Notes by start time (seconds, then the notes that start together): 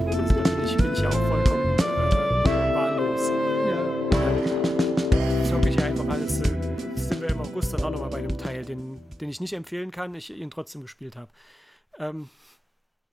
Already playing: F1 F3 A3 C4 E4 F4 A4 E5
0.07 G#4
0.12 A4, closed hi-hat, high conga
0.30 kick
0.45 snare, closed hi-hat
0.64 high conga
0.78 B4, muted fingered electric bass stroke, kick, closed hi-hat, high conga, low conga
0.96 G1, closed hi-hat
1.11 A1 C5, closed hi-hat, muted conga
1.46 kick, closed hi-hat, high conga
1.64 F1
1.78 D5, snare, closed hi-hat, muted conga
1.97 E1
2.11 kick, closed hi-hat, low conga
2.31 B1
2.45 C2 D3 G3 A3 C4 E4 G4 A4 D5 E5, kick, snare, crash
2.98 C5
4.10 C2 G3 A3 C4 E4 G4 A4 D5, kick, snare, crash
4.46 snare
4.64 snare
4.79 snare
4.97 snare
5.11 C2 C3 C4 E4 G4 B4 D#5, kick, crash
5.20 E5
5.30 closed hi-hat
5.45 closed hi-hat, muted conga, high conga
5.63 kick, closed hi-hat
5.78 snare
5.96 closed hi-hat, high conga
6.11 muted fingered electric bass stroke, open hi-hat, muted conga, high conga, low conga
6.30 D2, closed hi-hat
6.44 E2, kick, closed hi-hat
6.62 closed hi-hat
6.78 closed hi-hat, high conga
6.97 C2, closed hi-hat
7.12 muted fingered electric bass stroke, snare
7.29 B1, kick, closed hi-hat, high conga
7.44 closed hi-hat, muted conga, low conga
7.62 B1, kick, closed hi-hat
7.77 C2 C4 D#4 G4 B4 D5, kick, closed hi-hat
7.84 E4
7.96 closed hi-hat
8.12 closed hi-hat, muted conga, high conga
8.30 kick, closed hi-hat
8.45 snare
8.63 closed hi-hat, high conga
8.78 muted fingered electric bass stroke, open hi-hat, high conga, low conga
8.96 E2, closed hi-hat
9.11 kick, closed hi-hat
9.30 closed hi-hat
9.45 D2, closed hi-hat, muted conga, high conga
9.64 closed hi-hat
9.79 snare, muted conga
9.96 C2, kick, closed hi-hat, high conga
10.11 kick, closed hi-hat, muted conga, low conga
10.29 B1, kick, closed hi-hat